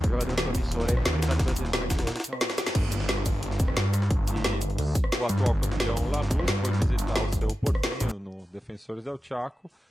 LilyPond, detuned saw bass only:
\new Staff \with { instrumentName = "Detuned saw bass" } { \clef bass \time 4/4 \key ees \lydian \tempo 4 = 177 ees,,2~ ees,,8 bes,,8 ees,4 | ees,,8 ees,,4. r2 | g,,2~ g,,8 f,,8 g,4 | g,,8 g,,4. d,8 r4 g,8 |
g,,2~ g,,8 f,,8 g,4 | g,,8 g,,4. r4. a,,8 | }